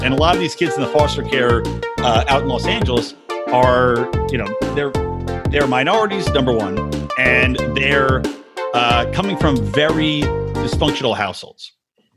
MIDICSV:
0, 0, Header, 1, 5, 480
1, 0, Start_track
1, 0, Key_signature, -2, "minor"
1, 0, Tempo, 659341
1, 722, Time_signature, 4, 2, 24, 8
1, 8104, End_track
2, 0, Start_track
2, 0, Title_t, "Synth pluck"
2, 0, Program_c, 0, 84
2, 0, Note_on_c, 0, 70, 102
2, 107, Note_off_c, 0, 70, 0
2, 243, Note_on_c, 0, 70, 78
2, 351, Note_off_c, 0, 70, 0
2, 482, Note_on_c, 0, 67, 78
2, 590, Note_off_c, 0, 67, 0
2, 722, Note_on_c, 0, 69, 107
2, 830, Note_off_c, 0, 69, 0
2, 1089, Note_on_c, 0, 70, 77
2, 1185, Note_off_c, 0, 70, 0
2, 1329, Note_on_c, 0, 70, 87
2, 1425, Note_off_c, 0, 70, 0
2, 1442, Note_on_c, 0, 69, 86
2, 1550, Note_off_c, 0, 69, 0
2, 1682, Note_on_c, 0, 70, 97
2, 2027, Note_off_c, 0, 70, 0
2, 2402, Note_on_c, 0, 74, 80
2, 2510, Note_off_c, 0, 74, 0
2, 2642, Note_on_c, 0, 72, 107
2, 2750, Note_off_c, 0, 72, 0
2, 3009, Note_on_c, 0, 69, 81
2, 3105, Note_off_c, 0, 69, 0
2, 3249, Note_on_c, 0, 72, 82
2, 3345, Note_off_c, 0, 72, 0
2, 3362, Note_on_c, 0, 72, 74
2, 3470, Note_off_c, 0, 72, 0
2, 3602, Note_on_c, 0, 69, 104
2, 3947, Note_off_c, 0, 69, 0
2, 4083, Note_on_c, 0, 69, 79
2, 4191, Note_off_c, 0, 69, 0
2, 4322, Note_on_c, 0, 67, 78
2, 4430, Note_off_c, 0, 67, 0
2, 4562, Note_on_c, 0, 74, 104
2, 4670, Note_off_c, 0, 74, 0
2, 4928, Note_on_c, 0, 72, 78
2, 5025, Note_off_c, 0, 72, 0
2, 5169, Note_on_c, 0, 74, 90
2, 5265, Note_off_c, 0, 74, 0
2, 5282, Note_on_c, 0, 74, 86
2, 5390, Note_off_c, 0, 74, 0
2, 5522, Note_on_c, 0, 72, 101
2, 5867, Note_off_c, 0, 72, 0
2, 6242, Note_on_c, 0, 72, 82
2, 6350, Note_off_c, 0, 72, 0
2, 6482, Note_on_c, 0, 72, 104
2, 6590, Note_off_c, 0, 72, 0
2, 6849, Note_on_c, 0, 70, 80
2, 6945, Note_off_c, 0, 70, 0
2, 7090, Note_on_c, 0, 72, 81
2, 7186, Note_off_c, 0, 72, 0
2, 7202, Note_on_c, 0, 72, 71
2, 7311, Note_off_c, 0, 72, 0
2, 7442, Note_on_c, 0, 70, 105
2, 7787, Note_off_c, 0, 70, 0
2, 7922, Note_on_c, 0, 70, 75
2, 8030, Note_off_c, 0, 70, 0
2, 8104, End_track
3, 0, Start_track
3, 0, Title_t, "Synth stab"
3, 0, Program_c, 1, 62
3, 0, Note_on_c, 1, 58, 76
3, 0, Note_on_c, 1, 62, 70
3, 4, Note_on_c, 1, 67, 70
3, 8, Note_on_c, 1, 70, 84
3, 101, Note_off_c, 1, 58, 0
3, 103, Note_off_c, 1, 62, 0
3, 105, Note_off_c, 1, 67, 0
3, 107, Note_off_c, 1, 70, 0
3, 477, Note_on_c, 1, 67, 76
3, 489, Note_on_c, 1, 70, 83
3, 530, Note_off_c, 1, 67, 0
3, 536, Note_off_c, 1, 70, 0
3, 604, Note_on_c, 1, 58, 71
3, 608, Note_on_c, 1, 62, 64
3, 612, Note_on_c, 1, 67, 68
3, 616, Note_on_c, 1, 70, 80
3, 697, Note_off_c, 1, 58, 0
3, 699, Note_off_c, 1, 62, 0
3, 701, Note_off_c, 1, 67, 0
3, 703, Note_off_c, 1, 70, 0
3, 956, Note_on_c, 1, 58, 79
3, 960, Note_on_c, 1, 62, 72
3, 965, Note_on_c, 1, 65, 72
3, 969, Note_on_c, 1, 69, 83
3, 1061, Note_off_c, 1, 58, 0
3, 1063, Note_off_c, 1, 62, 0
3, 1065, Note_off_c, 1, 65, 0
3, 1067, Note_off_c, 1, 69, 0
3, 1436, Note_on_c, 1, 58, 76
3, 1440, Note_on_c, 1, 62, 71
3, 1444, Note_on_c, 1, 65, 69
3, 1448, Note_on_c, 1, 69, 81
3, 1541, Note_off_c, 1, 58, 0
3, 1543, Note_off_c, 1, 62, 0
3, 1545, Note_off_c, 1, 65, 0
3, 1547, Note_off_c, 1, 69, 0
3, 1915, Note_on_c, 1, 58, 74
3, 1919, Note_on_c, 1, 62, 72
3, 1924, Note_on_c, 1, 65, 73
3, 1928, Note_on_c, 1, 69, 84
3, 2020, Note_off_c, 1, 58, 0
3, 2022, Note_off_c, 1, 62, 0
3, 2025, Note_off_c, 1, 65, 0
3, 2027, Note_off_c, 1, 69, 0
3, 2395, Note_on_c, 1, 65, 76
3, 2407, Note_on_c, 1, 69, 83
3, 2449, Note_off_c, 1, 65, 0
3, 2456, Note_off_c, 1, 69, 0
3, 2522, Note_on_c, 1, 58, 69
3, 2526, Note_on_c, 1, 62, 68
3, 2531, Note_on_c, 1, 65, 65
3, 2535, Note_on_c, 1, 69, 79
3, 2616, Note_off_c, 1, 58, 0
3, 2618, Note_off_c, 1, 62, 0
3, 2620, Note_off_c, 1, 65, 0
3, 2622, Note_off_c, 1, 69, 0
3, 2875, Note_on_c, 1, 60, 74
3, 2879, Note_on_c, 1, 65, 72
3, 2883, Note_on_c, 1, 67, 71
3, 2887, Note_on_c, 1, 69, 85
3, 2980, Note_off_c, 1, 60, 0
3, 2982, Note_off_c, 1, 65, 0
3, 2984, Note_off_c, 1, 67, 0
3, 2986, Note_off_c, 1, 69, 0
3, 3355, Note_on_c, 1, 60, 77
3, 3359, Note_on_c, 1, 65, 67
3, 3363, Note_on_c, 1, 67, 71
3, 3367, Note_on_c, 1, 69, 82
3, 3460, Note_off_c, 1, 60, 0
3, 3462, Note_off_c, 1, 65, 0
3, 3464, Note_off_c, 1, 67, 0
3, 3466, Note_off_c, 1, 69, 0
3, 3836, Note_on_c, 1, 60, 78
3, 3839, Note_on_c, 1, 65, 69
3, 3844, Note_on_c, 1, 67, 68
3, 3848, Note_on_c, 1, 69, 83
3, 3941, Note_off_c, 1, 60, 0
3, 3942, Note_off_c, 1, 65, 0
3, 3945, Note_off_c, 1, 67, 0
3, 3947, Note_off_c, 1, 69, 0
3, 4315, Note_on_c, 1, 67, 77
3, 4328, Note_on_c, 1, 69, 87
3, 4370, Note_off_c, 1, 67, 0
3, 4376, Note_off_c, 1, 69, 0
3, 4443, Note_on_c, 1, 60, 71
3, 4447, Note_on_c, 1, 65, 66
3, 4451, Note_on_c, 1, 67, 67
3, 4455, Note_on_c, 1, 69, 80
3, 4536, Note_off_c, 1, 60, 0
3, 4538, Note_off_c, 1, 65, 0
3, 4540, Note_off_c, 1, 67, 0
3, 4542, Note_off_c, 1, 69, 0
3, 4795, Note_on_c, 1, 60, 81
3, 4799, Note_on_c, 1, 62, 74
3, 4804, Note_on_c, 1, 66, 74
3, 4807, Note_on_c, 1, 69, 85
3, 4900, Note_off_c, 1, 60, 0
3, 4902, Note_off_c, 1, 62, 0
3, 4905, Note_off_c, 1, 66, 0
3, 4906, Note_off_c, 1, 69, 0
3, 5275, Note_on_c, 1, 60, 76
3, 5280, Note_on_c, 1, 62, 66
3, 5283, Note_on_c, 1, 66, 69
3, 5287, Note_on_c, 1, 69, 83
3, 5380, Note_off_c, 1, 60, 0
3, 5383, Note_off_c, 1, 62, 0
3, 5384, Note_off_c, 1, 66, 0
3, 5386, Note_off_c, 1, 69, 0
3, 5755, Note_on_c, 1, 60, 77
3, 5759, Note_on_c, 1, 62, 71
3, 5763, Note_on_c, 1, 66, 70
3, 5768, Note_on_c, 1, 69, 83
3, 5860, Note_off_c, 1, 60, 0
3, 5862, Note_off_c, 1, 62, 0
3, 5864, Note_off_c, 1, 66, 0
3, 5867, Note_off_c, 1, 69, 0
3, 6235, Note_on_c, 1, 66, 78
3, 6247, Note_on_c, 1, 69, 87
3, 6289, Note_off_c, 1, 66, 0
3, 6296, Note_off_c, 1, 69, 0
3, 6363, Note_on_c, 1, 60, 70
3, 6367, Note_on_c, 1, 62, 64
3, 6371, Note_on_c, 1, 66, 63
3, 6375, Note_on_c, 1, 69, 77
3, 6456, Note_off_c, 1, 60, 0
3, 6458, Note_off_c, 1, 62, 0
3, 6460, Note_off_c, 1, 66, 0
3, 6462, Note_off_c, 1, 69, 0
3, 6715, Note_on_c, 1, 58, 81
3, 6719, Note_on_c, 1, 62, 72
3, 6723, Note_on_c, 1, 67, 70
3, 6727, Note_on_c, 1, 70, 86
3, 6820, Note_off_c, 1, 58, 0
3, 6822, Note_off_c, 1, 62, 0
3, 6824, Note_off_c, 1, 67, 0
3, 6826, Note_off_c, 1, 70, 0
3, 7195, Note_on_c, 1, 58, 79
3, 7199, Note_on_c, 1, 62, 70
3, 7203, Note_on_c, 1, 67, 73
3, 7207, Note_on_c, 1, 70, 85
3, 7300, Note_off_c, 1, 58, 0
3, 7302, Note_off_c, 1, 62, 0
3, 7304, Note_off_c, 1, 67, 0
3, 7306, Note_off_c, 1, 70, 0
3, 7675, Note_on_c, 1, 58, 75
3, 7680, Note_on_c, 1, 62, 73
3, 7684, Note_on_c, 1, 67, 68
3, 7688, Note_on_c, 1, 70, 85
3, 7780, Note_off_c, 1, 58, 0
3, 7782, Note_off_c, 1, 62, 0
3, 7784, Note_off_c, 1, 67, 0
3, 7787, Note_off_c, 1, 70, 0
3, 8104, End_track
4, 0, Start_track
4, 0, Title_t, "Fingered electric bass"
4, 0, Program_c, 2, 33
4, 129, Note_on_c, 2, 31, 97
4, 222, Note_off_c, 2, 31, 0
4, 722, Note_on_c, 2, 34, 103
4, 918, Note_off_c, 2, 34, 0
4, 1089, Note_on_c, 2, 34, 92
4, 1285, Note_off_c, 2, 34, 0
4, 1442, Note_on_c, 2, 38, 85
4, 1546, Note_off_c, 2, 38, 0
4, 1682, Note_on_c, 2, 34, 97
4, 1982, Note_off_c, 2, 34, 0
4, 2049, Note_on_c, 2, 34, 87
4, 2141, Note_off_c, 2, 34, 0
4, 2642, Note_on_c, 2, 29, 108
4, 2838, Note_off_c, 2, 29, 0
4, 3009, Note_on_c, 2, 29, 90
4, 3205, Note_off_c, 2, 29, 0
4, 3362, Note_on_c, 2, 33, 91
4, 3466, Note_off_c, 2, 33, 0
4, 3601, Note_on_c, 2, 29, 106
4, 3902, Note_off_c, 2, 29, 0
4, 3969, Note_on_c, 2, 29, 80
4, 4062, Note_off_c, 2, 29, 0
4, 4562, Note_on_c, 2, 38, 112
4, 4758, Note_off_c, 2, 38, 0
4, 4929, Note_on_c, 2, 38, 93
4, 5125, Note_off_c, 2, 38, 0
4, 5282, Note_on_c, 2, 39, 91
4, 5386, Note_off_c, 2, 39, 0
4, 5522, Note_on_c, 2, 38, 101
4, 5822, Note_off_c, 2, 38, 0
4, 5889, Note_on_c, 2, 38, 93
4, 5981, Note_off_c, 2, 38, 0
4, 6482, Note_on_c, 2, 31, 102
4, 6678, Note_off_c, 2, 31, 0
4, 6849, Note_on_c, 2, 31, 93
4, 7045, Note_off_c, 2, 31, 0
4, 7202, Note_on_c, 2, 34, 94
4, 7306, Note_off_c, 2, 34, 0
4, 7441, Note_on_c, 2, 31, 113
4, 7742, Note_off_c, 2, 31, 0
4, 7809, Note_on_c, 2, 31, 93
4, 7901, Note_off_c, 2, 31, 0
4, 8104, End_track
5, 0, Start_track
5, 0, Title_t, "Drums"
5, 2, Note_on_c, 9, 42, 57
5, 75, Note_off_c, 9, 42, 0
5, 129, Note_on_c, 9, 36, 105
5, 202, Note_off_c, 9, 36, 0
5, 241, Note_on_c, 9, 38, 106
5, 243, Note_on_c, 9, 42, 80
5, 245, Note_on_c, 9, 37, 86
5, 314, Note_off_c, 9, 38, 0
5, 316, Note_off_c, 9, 42, 0
5, 317, Note_off_c, 9, 37, 0
5, 481, Note_on_c, 9, 42, 51
5, 554, Note_off_c, 9, 42, 0
5, 722, Note_on_c, 9, 36, 122
5, 722, Note_on_c, 9, 42, 81
5, 795, Note_off_c, 9, 36, 0
5, 795, Note_off_c, 9, 42, 0
5, 962, Note_on_c, 9, 42, 53
5, 1035, Note_off_c, 9, 42, 0
5, 1089, Note_on_c, 9, 36, 97
5, 1162, Note_off_c, 9, 36, 0
5, 1201, Note_on_c, 9, 42, 76
5, 1203, Note_on_c, 9, 38, 68
5, 1273, Note_off_c, 9, 42, 0
5, 1275, Note_off_c, 9, 38, 0
5, 1441, Note_on_c, 9, 42, 57
5, 1514, Note_off_c, 9, 42, 0
5, 1568, Note_on_c, 9, 36, 100
5, 1641, Note_off_c, 9, 36, 0
5, 1681, Note_on_c, 9, 42, 70
5, 1753, Note_off_c, 9, 42, 0
5, 1922, Note_on_c, 9, 42, 57
5, 1995, Note_off_c, 9, 42, 0
5, 2049, Note_on_c, 9, 36, 103
5, 2050, Note_on_c, 9, 37, 98
5, 2122, Note_off_c, 9, 36, 0
5, 2123, Note_off_c, 9, 37, 0
5, 2161, Note_on_c, 9, 38, 107
5, 2163, Note_on_c, 9, 42, 78
5, 2165, Note_on_c, 9, 37, 83
5, 2234, Note_off_c, 9, 38, 0
5, 2236, Note_off_c, 9, 42, 0
5, 2237, Note_off_c, 9, 37, 0
5, 2401, Note_on_c, 9, 42, 52
5, 2474, Note_off_c, 9, 42, 0
5, 2642, Note_on_c, 9, 36, 123
5, 2642, Note_on_c, 9, 42, 79
5, 2714, Note_off_c, 9, 42, 0
5, 2715, Note_off_c, 9, 36, 0
5, 2883, Note_on_c, 9, 42, 54
5, 2956, Note_off_c, 9, 42, 0
5, 3009, Note_on_c, 9, 36, 96
5, 3082, Note_off_c, 9, 36, 0
5, 3121, Note_on_c, 9, 42, 72
5, 3193, Note_off_c, 9, 42, 0
5, 3361, Note_on_c, 9, 42, 59
5, 3363, Note_on_c, 9, 38, 113
5, 3366, Note_on_c, 9, 37, 86
5, 3434, Note_off_c, 9, 42, 0
5, 3436, Note_off_c, 9, 38, 0
5, 3439, Note_off_c, 9, 37, 0
5, 3601, Note_on_c, 9, 36, 90
5, 3601, Note_on_c, 9, 42, 75
5, 3673, Note_off_c, 9, 42, 0
5, 3674, Note_off_c, 9, 36, 0
5, 3842, Note_on_c, 9, 42, 57
5, 3915, Note_off_c, 9, 42, 0
5, 3969, Note_on_c, 9, 36, 99
5, 4042, Note_off_c, 9, 36, 0
5, 4082, Note_on_c, 9, 38, 107
5, 4083, Note_on_c, 9, 42, 81
5, 4085, Note_on_c, 9, 37, 89
5, 4154, Note_off_c, 9, 38, 0
5, 4156, Note_off_c, 9, 42, 0
5, 4158, Note_off_c, 9, 37, 0
5, 4321, Note_on_c, 9, 42, 51
5, 4394, Note_off_c, 9, 42, 0
5, 4561, Note_on_c, 9, 42, 79
5, 4562, Note_on_c, 9, 36, 118
5, 4634, Note_off_c, 9, 42, 0
5, 4635, Note_off_c, 9, 36, 0
5, 4802, Note_on_c, 9, 42, 52
5, 4875, Note_off_c, 9, 42, 0
5, 5041, Note_on_c, 9, 42, 76
5, 5043, Note_on_c, 9, 38, 71
5, 5114, Note_off_c, 9, 42, 0
5, 5115, Note_off_c, 9, 38, 0
5, 5281, Note_on_c, 9, 42, 58
5, 5354, Note_off_c, 9, 42, 0
5, 5408, Note_on_c, 9, 36, 100
5, 5481, Note_off_c, 9, 36, 0
5, 5521, Note_on_c, 9, 42, 75
5, 5594, Note_off_c, 9, 42, 0
5, 5762, Note_on_c, 9, 42, 58
5, 5835, Note_off_c, 9, 42, 0
5, 5889, Note_on_c, 9, 36, 106
5, 5962, Note_off_c, 9, 36, 0
5, 6001, Note_on_c, 9, 38, 107
5, 6003, Note_on_c, 9, 42, 83
5, 6004, Note_on_c, 9, 37, 85
5, 6074, Note_off_c, 9, 38, 0
5, 6075, Note_off_c, 9, 42, 0
5, 6077, Note_off_c, 9, 37, 0
5, 6241, Note_on_c, 9, 42, 52
5, 6314, Note_off_c, 9, 42, 0
5, 6367, Note_on_c, 9, 38, 67
5, 6440, Note_off_c, 9, 38, 0
5, 6481, Note_on_c, 9, 42, 80
5, 6482, Note_on_c, 9, 36, 121
5, 6554, Note_off_c, 9, 42, 0
5, 6555, Note_off_c, 9, 36, 0
5, 6722, Note_on_c, 9, 42, 55
5, 6795, Note_off_c, 9, 42, 0
5, 6849, Note_on_c, 9, 36, 96
5, 6921, Note_off_c, 9, 36, 0
5, 6960, Note_on_c, 9, 42, 76
5, 7033, Note_off_c, 9, 42, 0
5, 7201, Note_on_c, 9, 42, 62
5, 7203, Note_on_c, 9, 38, 110
5, 7206, Note_on_c, 9, 37, 88
5, 7274, Note_off_c, 9, 42, 0
5, 7276, Note_off_c, 9, 38, 0
5, 7279, Note_off_c, 9, 37, 0
5, 7440, Note_on_c, 9, 42, 72
5, 7441, Note_on_c, 9, 36, 94
5, 7513, Note_off_c, 9, 42, 0
5, 7514, Note_off_c, 9, 36, 0
5, 7682, Note_on_c, 9, 42, 56
5, 7754, Note_off_c, 9, 42, 0
5, 7809, Note_on_c, 9, 36, 104
5, 7882, Note_off_c, 9, 36, 0
5, 7921, Note_on_c, 9, 38, 107
5, 7922, Note_on_c, 9, 42, 77
5, 7924, Note_on_c, 9, 37, 86
5, 7994, Note_off_c, 9, 38, 0
5, 7995, Note_off_c, 9, 42, 0
5, 7997, Note_off_c, 9, 37, 0
5, 8104, End_track
0, 0, End_of_file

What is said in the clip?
And a lot of these kids in the foster care uh, out in Los Angeles are, you know, they're they're minorities, number one, and they're uh, coming from very dysfunctional households.